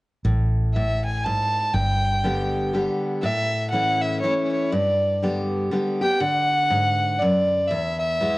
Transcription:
0.25 A1 A2
0.74 A2 E5
1.05 G#5
1.24 G#2 A5
1.73 G1 G2 G5
2.24 D3 G3 B3 G4
2.73 D3 G3 B3 G4
3.22 A2 E5
3.71 E3 A3 C#4 E4 F#5
4.02 E5
4.20 E3 A3 C#5
4.25 C#4 E4
4.52 C#5
4.70 G2 D5
5.22 D3 G3 B3 G4
5.71 D3 G3 B3 G4
6.01 B3 G4 G5
6.20 D3 F#5
6.70 G#2
7.19 F#2 D5
7.68 E2 E5
7.99 E5
8.21 E3 G#3 B3 E4

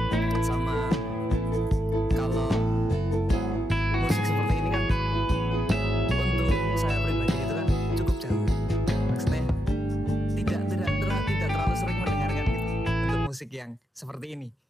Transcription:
Already playing: E4 A4 B4
0.10 A1 A2 E3 B3 E4 A4, shaker
0.32 B3 E4 A4
0.52 shaker
0.72 B3 E4 A4
0.89 A2 E3 B3 E4 A4, snare, shaker
1.30 A1 E3 B3 E4 A4, kick, shaker
1.52 B3 E4 A4, shaker
1.71 G#1, kick, shaker
1.92 B3 E4 A4
2.10 A1 E3 B3 E4 A4, kick, shaker
2.31 B3 E4 A4, shaker
2.50 A1 A2 E3 B3 E4 A4, snare, shaker
2.89 F#1 E3 B3 E4 A4, shaker
3.11 B3 E4 A4, shaker
3.29 G#1 G#2 E3 F#3 B3 E4 G#4, kick, tambourine, shaker
3.51 F#3 B3 E4 G#4
3.70 G#1 E4, tambourine, shaker
3.91 F#3 B3 E4 F#4 G#4
4.09 G#2 E3 F#3 B3 E4 G#4, snare, tambourine, shaker
4.49 G#1 F#3 B3 E4 G#4, kick, tambourine, shaker
4.71 F#3 B3 E4 G#4 C#5
4.89 G#1 B4, kick, shaker
5.11 F#3 B3 E4 G#4
5.29 A1 F#3 B3 E4 G#4, kick, tambourine, shaker
5.51 F#3 B3 E4 G#4
5.69 G#1 G#2 E3 F#3 B3 E4 G#4 E5, snare, tambourine, shaker
6.08 B1 F#3 B3 E4 G#4 C#5, tambourine, shaker
6.30 F#3 B3 E4 G#4
6.48 G#1 G#2 E3 F#3 B3 E4 G#4 B4, kick, tambourine, shaker
6.69 F#3 B3 E4 G#4
6.89 E5, tambourine, shaker
7.10 F#3 B3 E4 G#4
7.27 G#2 E3 F#3 B3 E4 G#4, snare, tambourine, shaker
7.68 G#1 F#3 B3 E4 G#4, kick, tambourine, shaker
7.89 F#3 B3 E4 G#4
8.08 kick, tambourine, shaker
8.29 G#2 F#3 B3 E4 G#4
8.46 G#1 F#3 B3 E4 G#4, kick, tambourine, shaker
8.68 G#1 F#3 B3 E4 G#4, snare, shaker
8.87 G#1 G#2 E3 F#3 B3 E4 G#4, snare, tambourine
9.09 high tom
9.26 B1 F#3 B3 E4 G#4, mid tom, tambourine
9.49 G#1, floor tom
9.66 G1 G3 A3 D4 G4, kick, shaker
9.90 shaker
10.06 G1 G3 A3 D4 G4, shaker
10.29 shaker
10.46 G2 G3 A3 D4 G4, cross-stick, shaker
10.69 shaker
10.86 G1 G3 A3 D4 C#5
11.07 A3 D4 G4 B4, shaker
11.27 G1 A4, shaker
11.47 A3 D4 G4, shaker
11.65 A1 G3 A3 D4 G4, kick
11.88 A4, shaker
12.06 G1 G3 A3 D4 G4, cross-stick, shaker
12.28 A3 D4 G4 A4, shaker
12.46 A1 A2 E3 B3 E4 A4, kick
12.68 shaker
12.86 A1 E4, shaker
13.09 G#4, shaker

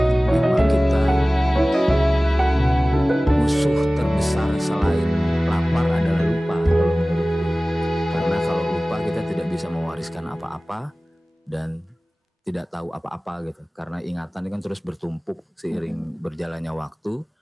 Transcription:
Already playing: B1 A2 F#3 B3 D#4 F#4 D#5
0.26 B2 C#5
0.31 E4
0.43 F#4 D#5
0.56 C#2 C#3 F#3 A3 C#4 E4 G#4 E5 G#5
1.08 A4 F#5
1.21 F#3
1.55 B3 E4 C#5
1.72 C#4 F#4 D#5
1.88 C#2 C#3 G#4 E5
2.24 F#4
2.39 A4 F#5
2.57 B2
2.91 C#3 A4
2.96 C#4
3.09 D#4 B4
3.26 D2 D3 A3 D4 F#4 A4
3.53 C#5
3.76 D5
4.02 F#3 E4
4.22 F#4
4.42 D4
4.81 E2 E3 E4 G#4 B4
4.87 B3
5.72 E3 E4
6.19 E4 G#4
6.66 E2 E3 E4 F#4 G#4 B4
6.71 B3 E4 G#4
6.75 G#4
8.14 B4
8.19 E5

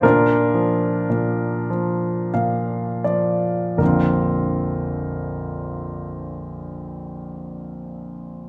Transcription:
0.02 A#2 D4 F4 A#4
0.54 F3
1.10 A#2
1.70 F3
2.34 A#2 F5
3.04 F3 D5
3.77 A#1 F2 D3 A#4
3.82 A#3 C4 F4

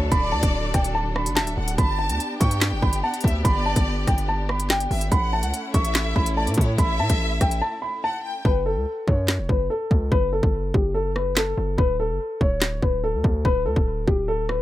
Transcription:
Already playing: D2 D3 F#3 D4 A4 C#5
0.12 D1 D5 B5, kick, closed hi-hat
0.32 D2 A5
0.43 D1, kick, closed hi-hat
0.74 D1 G5, kick, cross-stick, closed hi-hat
0.84 closed hi-hat
0.95 A5
1.16 B5, cross-stick
1.26 F#1, closed hi-hat
1.36 E5 A5, snare, clap
1.42 D1
1.47 closed hi-hat
1.57 D1 F#5
1.68 closed hi-hat
1.78 G1 B3 G4 A5 B5, kick, closed hi-hat
1.99 A5
2.09 D2, closed hi-hat
2.20 closed hi-hat
2.40 G2 G5 C#6, kick, closed hi-hat
2.51 closed hi-hat
2.61 snare, clap
2.72 F#1
2.82 G1 B5, kick
2.93 closed hi-hat
3.03 F#5 A5
3.14 closed hi-hat
3.21 D2 E5, kick, closed hi-hat
3.28 closed hi-hat
3.45 G1 D5 B5, kick, closed hi-hat
3.66 A5
3.76 G1, kick, closed hi-hat
4.07 G1 G5, kick, cross-stick, closed hi-hat
4.18 closed hi-hat
4.29 A5
4.49 B5, cross-stick
4.60 closed hi-hat
4.70 G5, snare, clap
4.80 closed hi-hat
4.91 G1 E5, open hi-hat
5.01 closed hi-hat
5.12 A1 A3 C#4 E4 F#5 B5, kick, closed hi-hat
5.33 A5
5.43 C#2, closed hi-hat
5.54 closed hi-hat
5.74 A1 E5 C#6, kick, closed hi-hat
5.85 closed hi-hat
5.95 snare, clap
6.16 A1 B5, kick
6.26 closed hi-hat
6.37 D5 A5
6.47 A2, closed hi-hat
6.54 A2 C#5, kick, closed hi-hat
6.61 closed hi-hat
6.78 A1 E5 B5, kick, closed hi-hat
6.99 A2 A5
7.10 A1, kick, closed hi-hat
7.41 A1 G5, kick, cross-stick, closed hi-hat
7.51 closed hi-hat
7.62 A5
7.82 B5
8.03 F#5 A5
8.24 G5
8.45 F#1 B4, kick
8.66 A4
8.76 C#2
9.08 F#2 C#5, kick
9.28 snare, clap
9.39 E1
9.49 F#1 B4, kick
9.70 A4
9.91 C#2, kick
10.12 F#1 B4, kick
10.33 A4
10.43 F#1, kick
10.74 F#1 G4, kick
10.94 A4
11.16 B4, cross-stick
11.37 A4, snare, clap
11.58 F#1
11.78 D1 B4, kick
12.00 A4
12.10 F#1
12.41 D1 C#5, kick
12.62 snare, clap
12.82 D1 B4, kick
13.04 A4
13.14 D2
13.24 D2, kick
13.45 D1 B4, kick
13.65 D2 A4
13.76 D1, kick
14.08 D1 G4, kick
14.28 A4
14.49 B4, cross-stick

